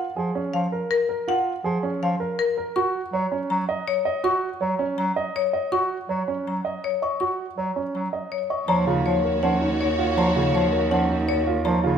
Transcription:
0.16 F3 G#4
0.35 C#4
0.54 F3 F5
0.72 A#4
0.91 A#4
1.09 A#4
1.28 F4 F#5
1.64 F3 G#4
1.83 C#4
2.02 F3 F5
2.20 A#4
2.39 A#4
2.57 A#4
2.76 F#4 C#6
3.13 F#3 C#5
3.32 C#4
3.50 F#3 A#5
3.69 D#5
3.88 C#5
4.05 D#5
4.24 F#4 C#6
4.61 F#3 C#5
4.79 C#4
4.98 F#3 A#5
5.16 D#5
5.36 C#5
5.53 D#5
5.72 F#4 C#6
6.09 F#3 C#5
6.28 C#4
6.47 F#3 A#5
6.65 D#5
6.84 C#5
7.02 D#5 C#6
7.20 F#4 C#6
7.58 F#3 C#5
7.76 C#4
7.95 F#3 A#5
8.13 D#5
8.32 C#5
8.50 D#5 C#6
8.68 D#2 F3 F#4 C#5 A#5
8.87 C#3 F4
9.06 F3 C#5
9.24 A#4
9.43 F3 C#4 F#5
9.61 D#4
9.80 C#5
9.99 F4
10.17 F3 C#5 A#5
10.36 C#3 F4
10.54 F3 C#5
10.72 A#4
10.91 F3 C#4 F#5
11.09 D#4
11.28 C#5
11.47 F4
11.65 F3 C#5 A#5
11.84 C#3 F4

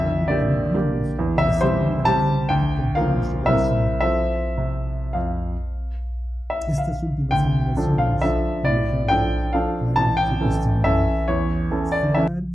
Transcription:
Already playing: F2 E5
0.28 D3 A#3 G4 D5
0.74 D3 A#3 G4
1.19 E2
1.38 E5
1.61 G3 C4 G4 C5
2.05 G3 C4 G4 A5
2.49 D2 G5
2.95 F3 A#3 A#4 F5
3.46 C2 G3 C4 A#4 E5
4.01 F3 C4 A4 E5
4.58 C3
5.13 F2 F5
6.50 E5
6.78 F5
7.31 D2 G5
7.77 F3 D4 A4
7.98 F5
8.21 F3 D4 A4 E5
8.65 A2 D5
9.08 F3 D4 A4 G5
9.53 F3 D4 A4 F5
9.96 A1 A5
10.17 G5
10.41 E3 C#4 A4
10.84 E3 C#4 A4 E5
11.28 E2 C#5
11.71 E3 C#4 A4
11.92 D5
12.14 E3 C#4 A4 E5

